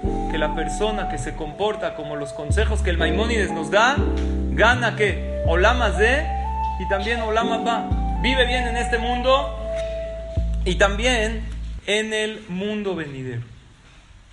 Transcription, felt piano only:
\new Staff \with { instrumentName = "Felt piano" } { \time 4/4 \key a \dorian \tempo 4 = 61 << { r2. eis''8 gis''8 | r1 | r1 | } \\ { <g b d' e' a'>2. <gis cis' dis' e' eis' ais'>4 | <g c' d' ees' e' a'>2.~ <g c' d' ees' e' a'>8 <g b c' d' a'>8~ | <g b c' d' a'>2.~ <g b c' d' a'>8 r8 | } >> }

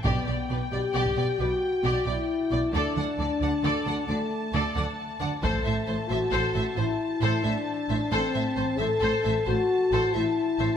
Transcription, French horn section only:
\new Staff \with { instrumentName = "French horn section" } { \time 12/8 \key a \dorian \tempo 4. = 89 b4. g'4. fis'4. e'4. | d'2. a2~ a8 r8 | a4. fis'4. e'4. d'4. | c'4. a'4. fis'4. e'4. | }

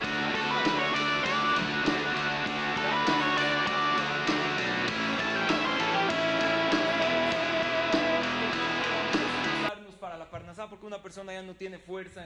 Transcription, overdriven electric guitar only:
\new Staff \with { instrumentName = "Overdriven electric guitar" } { \time 4/4 \key d \lydian \tempo 4 = 99 <d a d' fis'>8 <d a d' fis'>8 <d a d' fis'>8 <d a d' fis'>8 <d a d' fis'>8 <d a d' fis'>8 <d a d' fis'>8 <d a d' fis'>8 | <d a d' fis'>8 <d a d' fis'>8 <d a d' fis'>8 <d a d' fis'>8 <d a d' fis'>8 <d a d' fis'>8 <d a d' fis'>8 <d a d' fis'>8 | <a, e a cis' e'>8 <a, e a cis' e'>8 <a, e a cis' e'>8 <a, e a cis' e'>8 <a, e a cis' e'>8 <a, e a cis' e'>8 <a, e a cis' e'>8 <e gis b e'>8 | <e gis b e'>8 <e gis b e'>8 <e gis b e'>8 <e gis b e'>8 <e gis b e'>8 <e gis b e'>8 <e gis b e'>8 <e gis b e'>8 | }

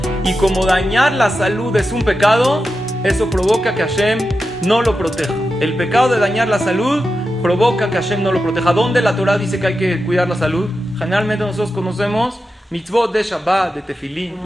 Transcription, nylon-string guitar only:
\new Staff \with { instrumentName = "Nylon-string guitar" } { \time 4/4 \key b \minor \tempo 4 = 137 fis'8 a'4 g'8 fis'4 e'4 | fis'8 a'4 g'8 fis'4 e'8 r8 | fis'8 a'4 g'8 fis'4 d'4 | g'8 a'4 g'8 fis'4 e'8 r8 |
fis'8 a'4 g'8 fis'4 e'4 | d'2. r4 | r1 | }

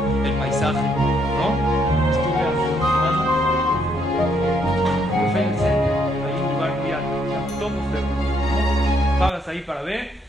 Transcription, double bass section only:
\new Staff \with { instrumentName = "Double bass section" } { \clef bass \time 4/4 \key des \major \tempo 4 = 130 des,4 r4 des,4 r4 | ees,4 r4 ees,4 r4 | f,,4 r4 ges,,4 aes,,4 | des,4 r2. |
des,1 | }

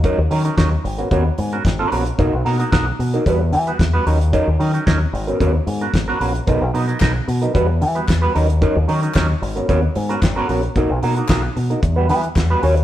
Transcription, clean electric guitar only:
\new Staff \with { instrumentName = "Clean electric guitar" } { \time 4/4 \key gis \minor \tempo 4 = 112 <fis cis' dis' ais'>16 r16 <fis cis' dis' ais'>16 <fis cis' dis' ais'>16 <fis cis' dis' ais'>16 r8 <b cis' fis' ais'>16 <b cis' fis' ais'>16 r8 <b cis' fis' ais'>16 r16 <b cis' fis' ais'>16 <b cis' fis' ais'>16 r16 | <ais dis' fis' ais'>16 r16 <ais dis' fis' ais'>16 <ais dis' fis' ais'>16 <ais dis' fis' ais'>16 r8 <ais dis' fis' ais'>16 <g b fis' b'>16 r8 <g b fis' b'>16 r16 <g b fis' b'>16 <fis cis' dis' ais'>16 r16 | <fis cis' dis' ais'>16 r16 <fis cis' dis' ais'>16 <fis cis' dis' ais'>16 <fis cis' dis' ais'>16 r8 <b cis' fis' ais'>16 <b cis' fis' ais'>16 r8 <b cis' fis' ais'>16 r16 <b cis' fis' ais'>16 <b cis' fis' ais'>16 r16 | <fis b dis' ais'>16 r16 <fis b dis' ais'>16 <fis b dis' ais'>16 <fis b dis' ais'>16 r8 <fis b dis' ais'>16 <g b fis' b'>16 r8 <g b fis' b'>16 r16 <g b fis' b'>16 <fis cis' dis' ais'>16 r16 |
<fis cis' dis' ais'>16 r16 <fis cis' dis' ais'>16 <fis cis' dis' ais'>16 <fis cis' dis' ais'>16 r8 <b cis' fis' ais'>16 <b cis' fis' ais'>16 r8 <b cis' fis' ais'>16 r16 <b cis' fis' ais'>16 <b cis' fis' ais'>16 r16 | <ais dis' fis' ais'>16 r16 <ais dis' fis' ais'>16 <ais dis' fis' ais'>16 <ais dis' fis' ais'>16 r8 <ais dis' fis' ais'>16 r16 <g b fis' b'>16 <g b fis' b'>16 r8 <g b fis' b'>16 <cis' fis' ais' cis''>16 r16 | }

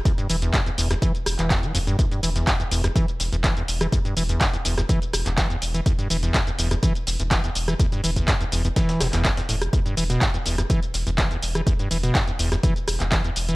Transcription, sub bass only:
\new Staff \with { instrumentName = "Sub bass" } { \clef bass \time 4/4 \key e \minor \tempo 4 = 124 r8 e,,8 r8 e,,8 r8 e,,16 e,,8 r16 e,,8 | r8 e,,8 r8 e,,8 r8 e,,16 e,,8 r16 e,,8 | r8 e,,8 r8 e,,8 r8 e,,16 e,,8 r16 e,,8 | r8 e,,8 r8 e,,8 r8 e,,16 e,,8 r16 e,,8 |
r8 e,,8 r8 e,,8 r8 e,,16 e,,8 r16 e,,8 | r8 e,,8 r8 e,,8 r8 e,,16 e,,8 r16 e,,8 | r8 e,,8 r8 e,,8 r8 e,,16 e,,8 r16 e,,8 | }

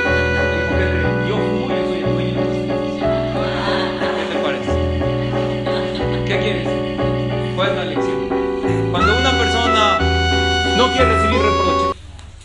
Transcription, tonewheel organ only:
\new Staff \with { instrumentName = "Tonewheel organ" } { \time 12/8 \key e \mixolydian \tempo 4. = 60 <gis cis' d' fis'>1. | <fis gis cis' d'>1. | <g b cis' fis'>1. | }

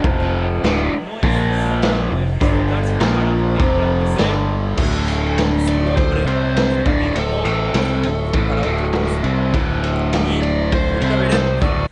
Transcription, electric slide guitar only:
\new Staff \with { instrumentName = "Electric slide guitar" } { \time 4/4 \key d \minor \tempo 4 = 101 r1 | r1 | r4. d''8 c''8 c''4 d''8 | a'8 a'2. r8 |
r4. d''8 c''8 c''4 d''8 | }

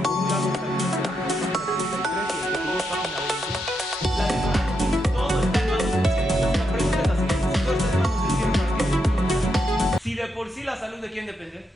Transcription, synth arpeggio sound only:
\new Staff \with { instrumentName = "Synth arpeggio sound" } { \clef bass \time 4/4 \key fis \minor \tempo 4 = 120 fis'16 fis16 fis16 fis16 fis'16 fis16 fis16 e'16 fis16 fis16 fis'16 fis16 fis16 gis'16 fis16 fis16 | e'16 fis16 fis16 fis16 e'16 fis16 fis16 fis'16 fis16 fis16 a'16 fis16 fis16 b'16 fis16 fis16 | fis'16 fis16 fis16 fis16 fis'16 fis16 fis16 e'16 fis16 fis16 fis'16 fis16 fis16 gis'16 fis16 fis16 | e'16 fis16 fis16 fis16 e'16 fis16 fis16 dis'16 fis16 fis16 e'16 fis16 fis16 fis'16 fis16 fis16 |
fis'16 fis16 fis16 fis16 fis'16 fis16 fis16 e'16 fis16 fis16 fis'16 fis16 fis16 gis'16 fis16 fis16 | }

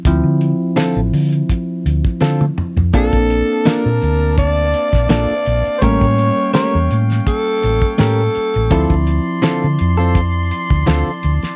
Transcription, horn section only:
\new Staff \with { instrumentName = "Horn section" } { \time 4/4 \key d \minor \tempo 4 = 83 << { r1 | <d'' a''>1 | <cis'' g''>1 | <d'' a''>1 | } \\ { r1 | f''1~ | f''1 | c'''1 | } >> }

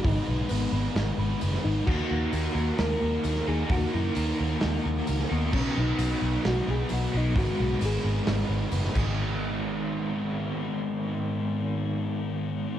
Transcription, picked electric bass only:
\new Staff \with { instrumentName = "Picked electric bass" } { \clef bass \time 4/4 \key gis \minor \tempo 4 = 131 gis,,8 b,,8 gis,,8 gis,,8 gis,,8 gis,,8 fis,,8 gis,,8 | dis,8 dis,8 dis,8 dis,8 dis,8 dis,8 dis,8 dis,8 | dis,8 fis,8 dis,8 dis,8 dis,8 dis,8 cis,8 dis,8 | b,,8 b,,8 b,,8 b,,8 b,,8 b,,8 b,,8 b,,8 |
gis,,8 b,,8 gis,,8 gis,,8 gis,,8 gis,,8 fis,,8 gis,,8~ | gis,,1~ | gis,,1 | }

